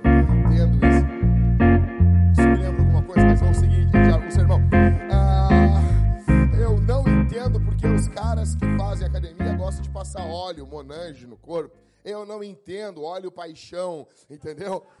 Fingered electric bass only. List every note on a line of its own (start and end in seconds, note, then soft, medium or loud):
0.06 0.25 C#2 medium
0.29 0.42 A#1 medium
0.45 0.78 A#1 loud
0.83 1.03 C#2 medium
1.22 1.55 A#1 loud
1.61 1.81 F1 medium
2.00 2.39 F2 loud
2.39 2.72 C2 loud
2.78 2.98 F1 loud
3.18 3.37 G#1 medium
3.41 3.54 F1 medium
3.57 3.90 F1 medium
3.96 4.15 G#1 medium
4.35 4.67 F1 loud
4.74 4.93 F1 medium
5.12 5.45 C2 medium
5.51 5.84 D#2 medium
5.90 6.09 G#1 loud
6.29 6.48 C2 medium
6.52 6.65 G#1 medium
6.68 7.01 G#1 medium
7.07 7.26 C2 medium
7.45 7.78 G#1 loud
7.84 8.04 G#1 medium
8.23 8.56 D#2 medium
8.62 8.95 G#1 medium
9.01 9.21 C#2 medium
9.40 9.60 F2 medium
9.63 9.76 C#2 medium
9.79 10.12 C#2 medium
10.18 10.37 F2 medium
10.57 10.90 C#2 loud
10.96 11.16 A#1 medium
11.35 11.68 G#1 medium
11.74 12.07 G#1 medium